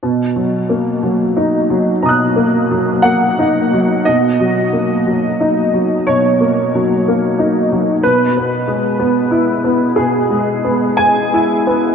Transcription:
<<
  \new Staff \with { instrumentName = "Upright piano" } { \time 4/4 \key b \major \tempo 4 = 60 << { r2 <ais'' dis''' fis'''>2 | r1 | r1 | } \\ { r2. fis''4 | dis''2 cis''2 | b'2 gis'4 gis''4 | } >> }
  \new Staff \with { instrumentName = "Upright piano" } { \clef bass \time 4/4 \key b \major \tuplet 3/2 { b,8 fis8 ais8 fis8 dis'8 fis8 b,8 ais8 fis8 ais8 dis'8 fis8 } | \tuplet 3/2 { b,8 fis8 ais8 fis8 dis'8 fis8 b,8 ais8 fis8 ais8 dis'8 fis8 } | \tuplet 3/2 { b,8 b8 gis8 b8 e'8 b8 b,8 gis8 b8 gis8 e'8 b8 } | }
>>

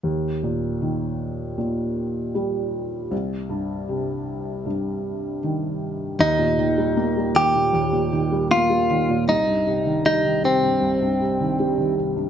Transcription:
<<
  \new Staff \with { instrumentName = "Clean electric guitar" } { \time 4/4 \key ees \major \tempo 4 = 78 r1 | r1 | ees'4. g'4. f'4 | ees'4 ees'8 c'2 r8 | }
  \new Staff \with { instrumentName = "Felt piano" } { \clef bass \time 4/4 \key ees \major ees,8 bes,8 ees4 bes,4 g4 | c,8 g,8 c4 g,4 ees4 | ees,16 bes,16 ees16 g16 bes16 g16 ees16 bes,16 ees,16 bes,16 ees16 g16 bes16 g16 ees16 bes,16 | c,16 g,16 c16 ees16 g16 ees16 c16 g,16 c,16 g,16 c16 ees16 g16 ees16 c16 g,16 | }
>>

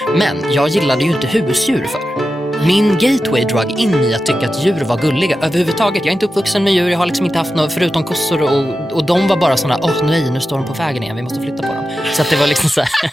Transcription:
<<
  \new Staff \with { instrumentName = "Resonator guitar played with a steel bar" } { \time 12/8 \key a \mixolydian \tempo 4. = 57 a'8 a'8 c''8 a'8 a'8 c''8 a'8 a'8 a'4 r8 a'8 | e''4 c''4 a'8 r2. a'8 | e''4 c''4 a'8 r2 g'8 a'8 c''8 | }
  \new Staff \with { instrumentName = "Steel-string acoustic guitar" } { \time 12/8 \key a \mixolydian << { fis'4 e'16 fis'8. fis'4 fis'4 fis'4 e'16 fis'8. | <e g cis' g'>4 cis'4 g'4 g'4 cis'4 g'4 | g'4 cis'4 g'4 g'4 cis'4 g'4 | } \\ { d4. a4. d4. a4. | a,4. e4. a,4. e4. | a,4. e4. a,4. e4. | } >> }
>>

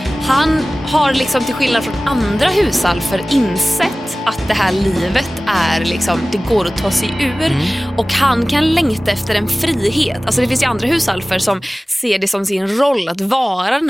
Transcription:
<<
  \new Staff \with { instrumentName = "Clean electric guitar" } { \time 4/4 \key e \major \tempo 4 = 102 <d, a, d fis a d'>4 <d fis a d'>8 <d fis a d'>8 <d fis a d'>4 <d, a, d fis a d'>8 <d fis a d'>8 | <a, e a cis' e' a'>4 <a cis' e' a'>8 <a cis' e' a'>8 <a cis' e' a'>4 <a, e a cis' e' a'>8 <a cis' e' a'>8 | <e, b, e gis b e'>4 <e gis b e'>8 <e gis b e'>8 <e gis b e'>4 <e, b, e gis b e'>8 <e gis b e'>8 | <b,, fis, b, fis dis'>1~ |
<b,, fis, b, fis dis'>1 | }
  \new Staff \with { instrumentName = "Overdriven electric guitar" } { \time 4/4 \key e \major <d, a, d fis a d'>4 <d fis a d'>8 <d fis a d'>8 <d fis a d'>4 <d, a, d fis a d'>8 <d fis a d'>8 | <a, e a cis' e' a'>4 <a cis' e' a'>8 <a cis' e' a'>8 <a cis' e' a'>4 <a, e a cis' e' a'>8 <a cis' e' a'>8 | <e, b, e gis b e'>4 <e gis b e'>8 <e gis b e'>8 <e gis b e'>4 <e, b, e gis b e'>8 <e gis b e'>8 | <b,, fis, b,>1~ |
<b,, fis, b,>1 | }
  \new Staff \with { instrumentName = "Picked electric bass" } { \clef bass \time 4/4 \key e \major d,,8. d,,8 d,,8 r16 d,,4. a,,8 | a,,8. a,,8 a,,2 r8. | e,,8. e,,8 e,,8 r16 e,,4. b,,8 | b,,,1~ |
b,,,1 | }
  \new DrumStaff \with { instrumentName = "Drums" } \drummode { \time 4/4 <hh bd>8 hh16 bd16 <hh sn>16 bd16 hh8 hh8 hh8 <hh sn>8 <hh bd>8 | <hh bd>8 hh16 bd16 <hh sn>16 bd16 hh8 hh8 hh8 <hh sn>8 hh8 | <hh bd>16 sn16 hh16 bd16 <hh sn>16 bd16 hh8 hh8 hh8 <hh sn>8 <hh bd>8 | <cymc bd>4 r4 r4 r4 |
r4 r4 r4 r4 | }
>>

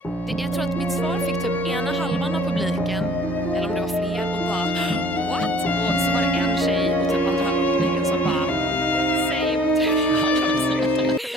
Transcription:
<<
  \new Staff \with { instrumentName = "Violin" } { \time 12/8 \key bes \minor \tempo 4. = 43 des''2. ees''4. f''4 ges''8 | f''4 ees''8 des''4 des''8 f''4 ees''8 d''4 c''8 | }
  \new Staff \with { instrumentName = "Cello" } { \time 12/8 \key bes \minor f1. | des'4. f'4. ees'2. | }
  \new Staff \with { instrumentName = "Violin" } { \time 12/8 \key bes \minor r1. | des'2. ees'2. | }
  \new Staff \with { instrumentName = "Grand piano" } { \time 12/8 \key bes \minor bes,,16 f,16 des'16 f'16 bes'16 des''16 bes'16 f'16 des'16 f,16 des'16 f,16 bes,,16 f,16 ees'16 f'16 a'16 ees''16 a'16 f'16 ees'16 f,16 ees'16 f,16 | bes,,16 f,16 des'16 f'16 bes'16 f'16 bes'16 f'16 des'16 f,16 des'16 f,16 c,16 c16 c'16 ees'16 a'16 ees'16 a'16 ees'16 c'16 c16 c'16 c16 | }
>>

